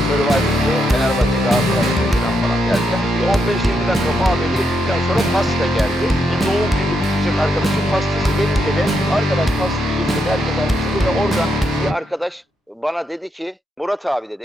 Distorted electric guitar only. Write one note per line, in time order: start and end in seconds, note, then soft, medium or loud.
0.00 0.28 D2 medium
0.00 0.28 A2 loud
0.00 0.29 D3 medium
0.29 0.57 D2 loud
0.29 0.58 A2 loud
0.29 0.59 D3 loud
0.59 0.88 D2 medium
0.59 0.88 A2 medium
0.59 0.89 D3 medium
0.89 1.49 C3 loud
0.89 1.49 G3 loud
0.89 1.50 C4 loud
1.50 1.79 C3 loud
1.50 1.80 G3 loud
1.50 1.80 C4 medium
1.80 2.09 C3 medium
1.80 2.10 G3 medium
1.80 2.10 C4 medium
2.10 2.41 A#2 medium
2.10 2.42 F3 medium
2.10 2.42 A#3 medium
2.42 2.71 A#2 medium
2.42 2.73 F3 medium
2.42 2.73 A#3 medium
2.72 3.01 A#2 medium
2.72 3.02 F3 medium
2.72 3.03 A#3 medium
3.02 3.32 A#2 medium
3.02 3.32 F3 medium
3.02 3.33 A#3 medium
3.33 3.62 A#2 medium
3.33 3.62 F3 loud
3.33 3.63 A#3 loud
3.63 3.92 A#2 medium
3.63 3.93 F3 medium
3.63 3.93 A#3 medium
3.93 4.23 A#2 medium
3.93 4.23 F3 medium
3.93 4.24 A#3 medium
4.24 4.53 F2 loud
4.24 4.54 C3 loud
4.24 4.54 F3 loud
4.54 4.84 F2 medium
4.54 4.85 C3 medium
4.54 4.86 F3 medium
4.85 5.15 F2 medium
4.85 5.15 C3 medium
4.85 5.16 F3 medium
5.16 5.47 F2 medium
5.16 5.48 C3 medium
5.16 5.48 F3 medium
5.48 5.77 F2 medium
5.48 5.77 C3 medium
5.48 5.78 F3 medium
5.78 6.07 F2 medium
5.78 6.08 C3 loud
5.78 6.09 F3 loud
6.09 6.38 F2 medium
6.09 6.39 C3 medium
6.09 6.40 F3 medium
6.40 6.68 F2 medium
6.40 6.69 C3 medium
6.40 6.69 F3 medium
6.69 6.99 G2 medium
6.69 6.99 D3 medium
6.69 7.00 G3 medium
7.00 7.30 G2 medium
7.00 7.31 D3 medium
7.00 7.32 G3 medium
7.31 7.61 G2 medium
7.31 7.62 D3 medium
7.31 7.63 G3 medium
7.63 7.93 G2 medium
7.63 7.93 D3 medium
7.63 7.94 G3 medium
7.94 8.24 G2 medium
7.94 8.24 D3 medium
7.94 8.24 G3 medium
8.25 8.55 G2 medium
8.25 8.55 D3 loud
8.25 8.55 G3 loud
8.56 8.85 G2 medium
8.56 8.86 D3 medium
8.56 8.86 G3 medium
8.86 9.15 G2 medium
8.86 9.16 D3 medium
8.86 9.17 G3 medium
9.16 9.45 G2 medium
9.16 9.45 D3 medium
9.16 9.46 G3 medium
9.47 9.76 D2 medium
9.47 9.77 A2 medium
9.47 9.77 D3 medium
9.77 10.06 D2 medium
9.77 10.06 A2 medium
9.77 10.07 D3 medium
10.07 10.38 D2 medium
10.07 10.39 A2 medium
10.07 10.39 D3 medium
10.40 10.68 D2 medium
10.40 10.69 A2 medium
10.40 10.69 D3 medium
10.70 10.99 D2 medium
10.70 11.00 A2 medium
10.70 11.00 D3 medium
11.01 11.30 D2 medium
11.01 11.31 A2 medium
11.01 11.31 D3 medium
11.31 11.61 D2 medium
11.31 11.62 A2 medium
11.31 11.62 D3 medium
11.62 11.86 D2 medium
11.62 11.87 A2 medium
11.62 11.87 D3 medium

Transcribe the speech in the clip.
Survivor diyor. Fenerbahçe Galatasaray diyor filan falan derken bir 15-20 dakika muhabbet ettikten sonra pasta geldi ve doğum gününü kutlayacak arkadaşın pastası gelince de arkadaş pastayı üfledi. Herkes alkışladı ve oradan bir arkadaş bana dedi ki Murat abi dedi.